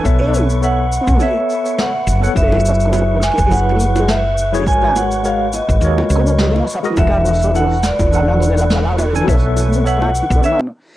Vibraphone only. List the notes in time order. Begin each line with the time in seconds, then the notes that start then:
0.65 F#5
1.22 E5
1.79 F#5
2.37 E5
3.23 G#5
3.52 F#5
4.09 E5
4.68 G#5
4.96 F#5
5.26 F5
5.55 D#5
6.98 E5
7.56 F#5
7.86 D5
9.87 F#5
10.44 E5